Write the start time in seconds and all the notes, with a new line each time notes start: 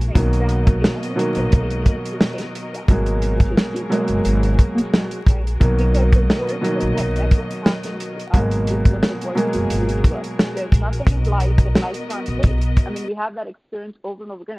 Already playing: A#1 G#3 F#4 G#4 A#4
0.01 closed hi-hat
0.14 B1 B2 D#3 F#3 A#3 D#5, kick, closed hi-hat
0.33 closed hi-hat
0.49 closed hi-hat
0.67 kick, closed hi-hat
0.84 snare
1.03 closed hi-hat
1.16 B2 D#3 F#3 A#3, closed hi-hat
1.35 A#1, closed hi-hat
1.52 B1, kick, closed hi-hat
1.70 closed hi-hat
1.86 kick, closed hi-hat
2.05 closed hi-hat
2.21 snare
2.38 snare, closed hi-hat
2.55 closed hi-hat
2.74 closed hi-hat
2.88 G#1 B2 F#3 G#3 A#3 F#4 G#4, kick, closed hi-hat
3.06 closed hi-hat
3.22 closed hi-hat
3.40 kick, closed hi-hat
3.57 snare
3.76 closed hi-hat
3.89 B2 F#3 G#3 A#3, closed hi-hat
4.08 F#1, closed hi-hat
4.25 G#1, closed hi-hat
4.43 closed hi-hat
4.59 kick, closed hi-hat
4.78 closed hi-hat
4.94 snare
5.11 closed hi-hat
5.26 A#1, kick, closed hi-hat
5.47 closed hi-hat
5.60 B1 B2 D#3 F#3 A#3 D#5, kick, closed hi-hat
5.79 closed hi-hat
5.94 closed hi-hat
6.13 kick, closed hi-hat
6.30 snare
6.49 closed hi-hat
6.61 B2 D#3 F#3 A#3, closed hi-hat
6.80 A#1, closed hi-hat
6.97 B1, closed hi-hat
7.16 closed hi-hat
7.31 kick, closed hi-hat
7.51 closed hi-hat
7.66 snare
7.83 snare, closed hi-hat
8.00 closed hi-hat
8.20 closed hi-hat
8.34 G#1 B2 F#3 G#3 A#3 F#4 G#4 A#4, kick, closed hi-hat
8.51 closed hi-hat
8.67 closed hi-hat
8.85 kick, closed hi-hat
9.03 snare
9.21 closed hi-hat
9.35 B2 F#3 G#3 A#3, closed hi-hat
9.53 F#1, closed hi-hat
9.70 G#1, closed hi-hat
9.89 closed hi-hat
10.04 kick, closed hi-hat
10.24 closed hi-hat
10.39 snare
10.57 closed hi-hat
10.72 A#1, kick, closed hi-hat
10.93 closed hi-hat
11.05 B1 B3 D#5, kick, closed hi-hat
11.25 closed hi-hat
11.40 closed hi-hat
11.58 kick, closed hi-hat
11.75 snare
11.94 closed hi-hat
12.10 closed hi-hat
12.26 A#1, closed hi-hat
12.43 B1, kick, closed hi-hat
12.61 closed hi-hat
12.77 kick, closed hi-hat
12.96 closed hi-hat